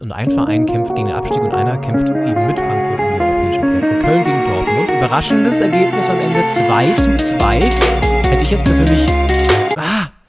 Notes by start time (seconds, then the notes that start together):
0.26 C#3 A#3 C#4 A#4 F5
0.47 D#4
0.68 F4
0.90 F#4
1.31 G#4
1.53 F#4
1.94 G#3 C#4 G#4
2.15 D#4
2.36 F4
2.58 F#4
2.99 G#4
3.20 F4
3.62 D#3 A#3 C#4 F#4 A#4
3.83 D#4
4.04 F4
4.25 F#4
4.67 G#4
4.89 F#4
5.30 C3 A3 C#4 A4 F5
5.51 D#4
5.73 F4
5.93 F#4
6.14 reverse cymbal
6.35 A4
6.56 F4
6.98 A#1 C#3 A#3 C#4 F5, closed hi-hat
7.19 D#4, closed hi-hat
7.40 A#1 F4, closed hi-hat
7.61 F#4, closed hi-hat
7.66 closed hi-hat
7.71 closed hi-hat
7.77 closed hi-hat
7.82 snare, clap, closed hi-hat
8.02 A#1 G#4, closed hi-hat
8.24 A#1 F#4, closed hi-hat
8.45 closed hi-hat
8.66 C#2 G#3 C#4 F5, closed hi-hat
8.86 D#4, closed hi-hat
9.08 C#2 F4, closed hi-hat
9.29 F#4, closed hi-hat
9.34 closed hi-hat
9.39 closed hi-hat
9.44 closed hi-hat
9.50 G#2, snare, clap, closed hi-hat
9.71 G#4, closed hi-hat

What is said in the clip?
Und ein Verein kämpft gegen den Abstieg und einer kämpft eben mit Frankfurt um die europäischen Plätze. Köln gegen Dortmund. Überraschendes Ergebnis am Ende 2 zu 2. Hätte ich jetzt persönlich. Ah,